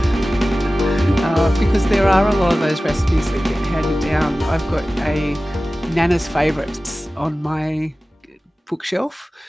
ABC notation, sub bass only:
X:1
M:4/4
L:1/16
Q:"Swing 16ths" 1/4=158
K:Gm
V:1 name="Sub bass" clef=bass
F,,,3 G,,,6- G,,, G,,2 z3 B,,,- | B,,,3 G,,,6- G,,, z4 D,,,2 | G,,,8- G,,,2 D,,,6- | D,,,3 G,,,8- G,,, F,,,4- |
F,,,3 G,,,6- G,,, G,,2 z3 B,,,- | B,,,3 G,,,6- G,,, z4 C,, D,, |]